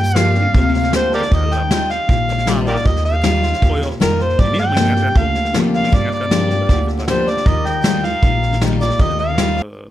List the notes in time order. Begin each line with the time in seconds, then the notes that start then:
Already playing: G2 A#4 D5 G5
0.15 F3 A#3 D4 F4 G4 F5, snare, hi-hat pedal
0.35 D4 G4, snare
0.53 D2 C3 A#3 F4 G4, kick, snare
0.73 F5, snare
0.83 snare
0.91 D3 A#3 F4 G4 G5, snare, hi-hat pedal
0.95 C5
1.11 G4 A#4 D5 A5, snare
1.22 snare
1.29 D#2 D#3 D#4 F4 G4, kick, snare
1.34 D#5
1.51 G5, snare
1.68 D#3 G3 D#4 F4 G4, snare, hi-hat pedal
1.90 D#4 F4 F5, snare
2.07 A#1 A#2 D#4 F4 G4, kick, snare
2.29 snare
2.38 snare
2.45 D#3 G3 D#4 F4 G4, snare, hi-hat pedal
2.66 D#4 F4 G4 A#4 D5, snare
2.76 snare
2.84 D#2 D#3 D#4 F4 G4 D#5, kick, snare
2.96 snare
3.05 F5, snare
3.23 D#3 G3 D#4 F4 G4, snare, hi-hat pedal
3.43 D#4 F4, snare
3.53 snare
3.60 D#2 A#2 D#4 F4 G4, kick, snare
3.82 snare
3.91 snare
3.99 F2 D#3 G3 D#4 F4 G4 A#4, snare, hi-hat pedal
4.19 D#4 F4 C5, snare
4.30 snare
4.38 G2 A#3 F4 G4 D5, kick, snare
4.57 G5, snare
4.75 F3 A#3 D4 F4 G4, snare, hi-hat pedal
4.96 D4 G4, snare
5.15 D2 D3 A#3 F4 G4 F5, kick, snare
5.35 snare
5.45 snare
5.53 F3 A#3 D4 F4 G4, snare, hi-hat pedal
5.74 F5, snare
5.84 snare
5.91 G2 A#3 F4 G4, kick, snare
5.96 D5
6.12 D5, snare
6.29 F3 A#3 D4 F4 G4, snare, hi-hat pedal
6.50 D4 G4, snare
6.68 D2 D3 A#3 F4 G4, kick, snare
6.88 snare
6.98 snare
7.08 F3 A#3 D4 F4 G4 C5, snare, hi-hat pedal
7.27 D4 G4 D5, snare
7.37 snare
7.46 D#2 D#3 D#4 F4 G4 A#4 D5 D#5, kick, snare
7.65 D#5 G5, snare
7.84 D#3 G3 D#4 F4 G4, snare, hi-hat pedal
8.04 D#4 F4 F5, snare
8.22 A#1 A#2 D#4 F4 G4, kick, snare
8.43 snare
8.53 snare
8.61 D#3 G3 D#4 F4 G4, snare, hi-hat pedal
8.81 D#4 F4 D5, snare
8.90 snare
8.98 D#2 D#3 D#4 F4 G4 D#5, kick, snare
9.19 F5, snare
9.37 D#3 G3 D#4 F4 G4, snare, hi-hat pedal
9.57 D#4 F4, snare